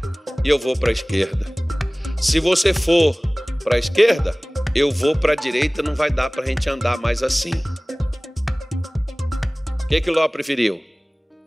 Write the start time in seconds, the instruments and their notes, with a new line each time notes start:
0.03 sub bass F2, synth arpeggio sound G4, high woodblock, shaker
0.14 closed hi-hat
0.27 synth arpeggio sound C4, low bongo, shaker
0.38 sub bass C2, synth arpeggio sound C5, kick, high woodblock
0.51 synth arpeggio sound C4, shaker
0.62 synth arpeggio sound G4, closed hi-hat
0.75 sub bass C2, closed hi-hat, shaker
0.86 sub bass C2, synth arpeggio sound C4, finger snap, kick, high woodblock
0.99 synth arpeggio sound C5, shaker
1.09 sub bass F2, synth arpeggio sound C4, closed hi-hat
1.22 synth arpeggio sound G4, high woodblock, shaker
1.33 kick
1.46 synth arpeggio sound C4, shaker
1.57 sub bass D#2, synth arpeggio sound C5, closed hi-hat
1.70 sub bass G1, synth arpeggio sound C4, high woodblock, shaker
1.81 synth arpeggio sound G4, finger snap, kick
1.94 shaker
2.05 sub bass A#1, synth arpeggio sound C4, closed hi-hat, high woodblock
2.18 synth arpeggio sound C5, shaker
2.29 sub bass C2, synth arpeggio sound C4, kick
2.41 synth arpeggio sound G4, shaker
2.52 closed hi-hat, high woodblock
2.65 sub bass C2, synth arpeggio sound C4, closed hi-hat, shaker
2.76 sub bass C2, synth arpeggio sound C5, finger snap, kick
2.89 synth arpeggio sound C4, high woodblock, shaker
3.00 sub bass F2, synth arpeggio sound G4, closed hi-hat
3.13 shaker
3.24 synth arpeggio sound C4, kick
3.37 synth arpeggio sound C5, high woodblock, shaker
3.48 sub bass G1, synth arpeggio sound C4, closed hi-hat
3.60 synth arpeggio sound G4, shaker
3.71 finger snap, kick, high woodblock
3.84 sub bass F2, synth arpeggio sound C4, shaker
3.95 synth arpeggio sound C5, closed hi-hat
4.08 synth arpeggio sound C4, low bongo, shaker
4.19 sub bass C2, synth arpeggio sound G4, kick, high woodblock
4.32 shaker
4.43 synth arpeggio sound C4, closed hi-hat
4.56 sub bass C2, synth arpeggio sound C5, closed hi-hat, high woodblock, shaker
4.67 sub bass C2, synth arpeggio sound C4, finger snap, kick
4.80 synth arpeggio sound G4, shaker
4.90 sub bass F2, closed hi-hat
5.03 synth arpeggio sound C4, high woodblock, shaker
5.14 synth arpeggio sound C5, kick
5.27 synth arpeggio sound C4, shaker
5.38 closed hi-hat, cowbell, high woodblock
5.51 synth arpeggio sound G3, shaker
5.62 finger snap, kick
5.75 synth arpeggio sound G3, shaker
5.86 sub bass C2, synth arpeggio sound D#4, closed hi-hat, high woodblock
5.99 shaker
6.09 sub bass C2, synth arpeggio sound C4, kick
6.22 synth arpeggio sound C5, shaker
6.33 synth arpeggio sound C4, closed hi-hat, high woodblock
6.46 sub bass C2, synth arpeggio sound C4, closed hi-hat, shaker
6.57 sub bass C2, finger snap, kick
6.70 synth arpeggio sound C4, shaker
6.81 sub bass F2, synth arpeggio sound C5, closed hi-hat, high woodblock
6.94 synth arpeggio sound C4, shaker
7.05 synth arpeggio sound C4, kick
7.18 high woodblock, shaker
7.29 sub bass G1, synth arpeggio sound C4, closed hi-hat
7.41 synth arpeggio sound C5, shaker
7.52 synth arpeggio sound C4, finger snap, kick
7.65 sub bass F2, synth arpeggio sound C4, high woodblock, shaker
7.76 closed hi-hat
7.89 synth arpeggio sound C4, low bongo, shaker
8.00 sub bass C2, synth arpeggio sound C5, kick, high woodblock
8.13 synth arpeggio sound C4, shaker
8.24 synth arpeggio sound C4, closed hi-hat
8.37 sub bass C2, closed hi-hat, shaker
8.48 sub bass C2, synth arpeggio sound C4, finger snap, kick, high woodblock
8.60 synth arpeggio sound C5, shaker
8.71 sub bass F2, synth arpeggio sound C4, closed hi-hat
8.84 synth arpeggio sound C4, high woodblock, shaker
8.95 kick
9.08 synth arpeggio sound C4, shaker
9.19 sub bass D#2, synth arpeggio sound C5, closed hi-hat
9.32 sub bass G1, synth arpeggio sound C4, high woodblock, shaker
9.43 synth arpeggio sound C4, finger snap, kick
9.56 shaker
9.67 sub bass A#1, synth arpeggio sound C4, closed hi-hat, high woodblock
9.79 synth arpeggio sound C5, shaker
9.90 sub bass C2, synth arpeggio sound C4, kick
10.03 synth arpeggio sound C4, shaker
10.14 closed hi-hat, high woodblock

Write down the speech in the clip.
e eu vou para a esquerda. Se você for para a esquerda, eu vou para a direita, não vai dar para a gente andar mais assim. O que, que Ló preferiu?